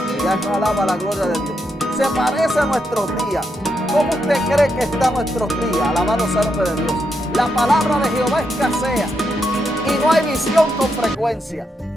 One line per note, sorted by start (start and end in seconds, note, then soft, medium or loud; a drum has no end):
0.00 0.28 D#3 medium
0.00 0.17 G#3 loud
0.00 0.28 G#3 medium
0.00 3.62 G#3 medium
0.00 0.17 B3 medium
0.00 0.28 B3 medium
0.00 0.17 D#4 medium
0.00 0.28 D#4 medium
0.00 11.00 D#4 medium
0.00 0.17 B4 medium
0.00 3.62 B4 medium
0.00 0.17 D#5 loud
0.00 0.20 D#6 loud
0.00 riser medium
0.08 closed hi-hat soft
0.19 0.40 G#3 loud
0.19 0.40 B3 medium
0.19 0.40 D#4 medium
0.19 0.40 B4 medium
0.19 0.40 D#5 loud
0.19 0.67 C#6 loud
0.19 open hi-hat loud
0.30 0.62 D#3 medium
0.30 0.63 G#3 medium
0.30 0.63 B3 medium
0.30 0.63 D#4 medium
0.30 closed hi-hat soft
0.42 0.74 G#3 medium
0.42 0.74 B3 medium
0.42 0.74 D#4 medium
0.42 0.74 B4 medium
0.42 0.74 F#5 medium
0.42 closed hi-hat medium
0.54 closed hi-hat soft
0.64 1.78 D#3 medium
0.64 1.78 G#3 medium
0.64 1.78 B3 medium
0.64 1.79 D#4 medium
0.64 1.37 D#6 loud
0.64 open hi-hat medium
0.77 0.91 G#3 medium
0.77 0.91 B3 medium
0.77 0.91 D#4 medium
0.77 0.91 B4 medium
0.77 0.91 D#5 medium
0.77 closed hi-hat soft
0.89 closed hi-hat medium
1.00 closed hi-hat soft
1.12 open hi-hat medium
1.23 1.37 G#3 medium
1.23 1.37 B3 medium
1.23 1.37 D#4 medium
1.23 1.37 B4 medium
1.23 1.37 D#5 loud
1.23 closed hi-hat soft
1.35 1.82 B5 loud
1.35 closed hi-hat medium
1.46 closed hi-hat soft
1.58 open hi-hat medium
1.69 closed hi-hat soft
1.80 1.94 D#3 medium
1.80 2.01 G#3 loud
1.80 1.95 G#3 medium
1.80 2.01 B3 medium
1.80 1.95 B3 medium
1.80 2.01 D#4 medium
1.80 1.95 D#4 medium
1.80 2.01 B4 medium
1.80 2.01 D#5 loud
1.80 2.05 D#6 loud
1.80 closed hi-hat medium
1.92 closed hi-hat soft
2.04 2.24 G#3 loud
2.04 2.24 B3 medium
2.04 2.24 D#4 medium
2.04 2.24 B4 medium
2.04 2.24 D#5 loud
2.04 2.52 C#6 loud
2.04 open hi-hat loud
2.15 2.37 D#3 medium
2.15 2.37 G#3 medium
2.15 2.38 B3 medium
2.15 2.38 D#4 medium
2.15 closed hi-hat soft
2.27 2.59 G#3 medium
2.27 2.59 B3 medium
2.27 2.59 D#4 medium
2.27 2.59 B4 medium
2.27 2.59 F#5 medium
2.27 closed hi-hat medium
2.39 closed hi-hat soft
2.49 3.62 D#3 medium
2.49 3.63 G#3 medium
2.49 3.63 B3 medium
2.49 3.63 D#4 medium
2.49 3.21 D#6 loud
2.49 open hi-hat loud
2.62 2.76 G#3 medium
2.62 2.76 B3 medium
2.62 2.76 D#4 medium
2.62 2.76 B4 medium
2.62 2.76 D#5 medium
2.62 closed hi-hat soft
2.73 closed hi-hat medium
2.85 closed hi-hat soft
2.96 open hi-hat loud
3.08 3.22 G#3 medium
3.08 3.22 B3 medium
3.08 3.22 D#4 medium
3.08 3.22 B4 medium
3.08 3.22 D#5 loud
3.08 closed hi-hat soft
3.19 3.67 B5 loud
3.19 closed hi-hat medium
3.31 closed hi-hat soft
3.42 open hi-hat medium
3.54 closed hi-hat soft
3.65 3.97 D#3 medium
3.65 3.97 F#3 medium
3.65 3.86 F#3 medium
3.65 7.31 F#3 medium
3.65 3.86 A#3 medium
3.65 3.97 A#3 medium
3.65 3.86 D#4 medium
3.65 3.98 D#4 medium
3.65 3.86 A#4 medium
3.65 7.31 A#4 medium
3.65 3.86 D#5 loud
3.65 3.89 A#5 loud
3.65 closed hi-hat medium
3.77 closed hi-hat soft
3.89 4.09 F#3 loud
3.89 4.09 A#3 medium
3.89 4.09 D#4 medium
3.89 4.09 A#4 medium
3.89 4.09 D#5 loud
3.89 4.36 G#5 medium
3.89 open hi-hat loud
4.00 4.32 D#3 medium
4.00 4.32 F#3 medium
4.00 4.32 A#3 medium
4.00 4.32 D#4 medium
4.00 closed hi-hat soft
4.12 4.44 F#3 medium
4.12 4.44 A#3 medium
4.12 4.44 D#4 medium
4.12 4.44 A#4 medium
4.12 4.44 F#5 medium
4.12 closed hi-hat medium
4.23 closed hi-hat soft
4.34 5.47 D#3 medium
4.34 5.47 F#3 medium
4.34 5.48 A#3 medium
4.34 5.48 D#4 loud
4.34 5.00 A#5 loud
4.34 open hi-hat loud
4.46 4.60 F#3 medium
4.46 4.61 A#3 medium
4.46 4.60 D#4 medium
4.46 4.60 A#4 medium
4.46 4.60 D#5 medium
4.46 closed hi-hat soft
4.58 closed hi-hat medium
4.69 closed hi-hat soft
4.81 open hi-hat loud
4.92 5.07 F#3 medium
4.92 5.07 A#3 medium
4.92 5.07 D#4 medium
4.92 5.07 A#4 medium
4.92 5.07 D#5 loud
4.92 closed hi-hat soft
5.04 5.47 F#5 loud
5.04 closed hi-hat medium
5.16 closed hi-hat soft
5.27 open hi-hat loud
5.39 closed hi-hat soft
5.49 5.64 D#3 loud
5.49 5.64 F#3 medium
5.49 5.70 F#3 loud
5.49 5.70 A#3 medium
5.49 5.64 A#3 medium
5.49 5.70 D#4 medium
5.49 5.64 D#4 medium
5.49 5.70 A#4 medium
5.49 5.70 D#5 loud
5.49 5.74 D#6 loud
5.49 closed hi-hat medium
5.62 closed hi-hat soft
5.73 5.94 F#3 loud
5.73 5.94 A#3 medium
5.73 5.94 D#4 medium
5.73 5.94 A#4 medium
5.73 5.94 D#5 loud
5.73 6.21 C#6 loud
5.73 open hi-hat loud
5.84 6.06 D#3 medium
5.84 6.07 F#3 medium
5.84 6.07 A#3 medium
5.84 6.07 D#4 medium
5.84 closed hi-hat soft
5.96 6.28 F#3 medium
5.96 6.28 A#3 medium
5.96 6.28 D#4 medium
5.96 6.28 A#4 medium
5.96 6.28 F#5 medium
5.96 closed hi-hat medium
6.08 closed hi-hat soft
6.18 7.31 D#3 medium
6.18 7.32 F#3 medium
6.18 7.32 A#3 medium
6.18 7.33 D#4 medium
6.18 6.91 D#6 loud
6.18 open hi-hat loud
6.31 6.45 F#3 medium
6.31 6.45 A#3 medium
6.31 6.45 D#4 medium
6.31 6.45 A#4 medium
6.31 6.45 D#5 medium
6.31 closed hi-hat soft
6.42 closed hi-hat medium
6.54 closed hi-hat soft
6.66 open hi-hat loud
6.77 6.91 F#3 loud
6.77 6.91 A#3 medium
6.77 6.91 D#4 medium
6.77 6.91 A#4 medium
6.77 6.91 D#5 loud
6.77 closed hi-hat soft
6.89 7.32 A#5 medium
6.89 closed hi-hat medium
7.00 closed hi-hat soft
7.12 open hi-hat medium
7.23 closed hi-hat soft
7.34 7.66 D#3 medium
7.34 11.00 G#3 medium
7.34 7.55 G#3 medium
7.34 7.67 G#3 medium
7.34 7.55 B3 medium
7.34 7.67 B3 medium
7.34 7.55 D#4 medium
7.34 7.67 D#4 medium
7.34 7.55 B4 medium
7.34 11.15 B4 medium
7.34 7.55 D#5 loud
7.34 7.56 D#6 loud
7.34 snare soft
7.34 closed hi-hat medium
7.34 shaker soft
7.46 closed hi-hat soft
7.58 7.78 G#3 loud
7.58 7.78 B3 medium
7.58 7.78 D#4 medium
7.58 7.78 B4 medium
7.58 7.78 D#5 loud
7.58 8.05 C#6 loud
7.58 open hi-hat loud
7.58 shaker medium
7.69 8.01 D#3 medium
7.69 8.01 G#3 medium
7.69 8.01 B3 medium
7.69 8.02 D#4 medium
7.69 snare soft
7.69 closed hi-hat soft
7.69 shaker soft
7.81 8.13 G#3 medium
7.81 8.13 B3 medium
7.81 8.13 D#4 medium
7.81 8.13 B4 medium
7.81 8.13 F#5 medium
7.81 closed hi-hat medium
7.81 shaker soft
7.92 closed hi-hat soft
8.03 9.16 D#3 medium
8.03 9.16 G#3 medium
8.03 9.17 B3 medium
8.03 9.17 D#4 loud
8.03 8.75 D#6 loud
8.03 snare medium
8.03 open hi-hat loud
8.03 shaker medium
8.15 8.30 G#3 medium
8.15 8.30 B3 medium
8.15 8.30 D#4 medium
8.15 8.30 B4 medium
8.15 8.30 D#5 medium
8.15 closed hi-hat soft
8.15 shaker soft
8.27 snare soft
8.27 closed hi-hat medium
8.27 shaker soft
8.39 closed hi-hat soft
8.50 open hi-hat loud
8.50 shaker medium
8.62 8.76 G#3 medium
8.62 8.76 B3 medium
8.62 8.76 D#4 medium
8.62 8.76 B4 medium
8.62 8.76 D#5 loud
8.62 closed hi-hat soft
8.62 shaker soft
8.73 9.21 B5 loud
8.73 closed hi-hat medium
8.73 shaker soft
8.85 closed hi-hat soft
8.96 snare medium
8.96 open hi-hat medium
8.96 shaker medium
9.08 closed hi-hat soft
9.08 shaker soft
9.19 9.33 D#3 medium
9.19 9.33 G#3 medium
9.19 9.40 G#3 medium
9.19 9.40 B3 medium
9.19 9.33 B3 medium
9.19 9.40 D#4 medium
9.19 9.33 D#4 loud
9.19 9.40 B4 medium
9.19 9.40 D#5 loud
9.19 9.30 D#6 loud
9.19 snare medium
9.19 closed hi-hat medium
9.19 shaker soft
9.31 closed hi-hat soft
9.42 9.63 G#3 loud
9.42 9.63 B3 medium
9.42 9.63 D#4 loud
9.42 9.63 B4 medium
9.42 9.63 D#5 loud
9.42 9.85 C#6 loud
9.42 open hi-hat loud
9.42 shaker medium
9.53 9.76 D#3 medium
9.53 9.76 G#3 medium
9.53 9.76 B3 medium
9.53 9.76 D#4 loud
9.53 closed hi-hat soft
9.53 shaker soft
9.66 9.97 G#3 medium
9.66 9.97 B3 medium
9.66 9.97 D#4 medium
9.66 9.97 B4 medium
9.66 9.97 F#5 loud
9.66 closed hi-hat medium
9.66 shaker soft
9.77 closed hi-hat soft
9.87 11.01 D#3 medium
9.87 11.01 G#3 medium
9.87 11.01 B3 medium
9.87 11.02 D#4 medium
9.87 10.60 D#6 loud
9.87 snare medium
9.87 open hi-hat medium
9.87 shaker medium
10.00 10.14 G#3 medium
10.00 10.14 B3 medium
10.00 10.14 D#4 medium
10.00 10.14 B4 medium
10.00 10.14 D#5 medium
10.00 closed hi-hat soft
10.00 shaker soft
10.12 snare medium
10.12 closed hi-hat medium
10.12 shaker soft
10.23 closed hi-hat soft
10.35 open hi-hat loud
10.35 shaker medium
10.46 10.60 G#3 loud
10.46 10.60 B3 medium
10.46 10.60 D#4 medium
10.46 10.60 B4 medium
10.46 10.60 D#5 loud
10.46 snare medium
10.46 closed hi-hat soft
10.46 shaker soft
10.58 11.01 B5 loud
10.58 closed hi-hat medium
10.58 shaker soft
10.69 closed hi-hat soft
10.81 snare medium
10.81 open hi-hat medium
10.81 shaker medium
10.92 closed hi-hat soft
10.92 shaker soft
11.03 11.15 D#3 medium
11.03 11.15 F#3 medium
11.03 11.15 F#3 loud
11.03 11.15 B3 medium
11.03 11.15 D#4 medium
11.03 11.15 B4 medium
11.03 11.15 D#5 loud
11.03 11.14 D#6 loud
11.03 snare medium
11.03 closed hi-hat loud
11.03 shaker soft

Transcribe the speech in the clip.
Y alaba la gloria de Dios. Se parece a nuestros días. ¿Cómo usted cree que están nuestros días? Alabado sea el nombre de Dios. La palabra de Jehová escasea. Y no hay visión con frecuencia.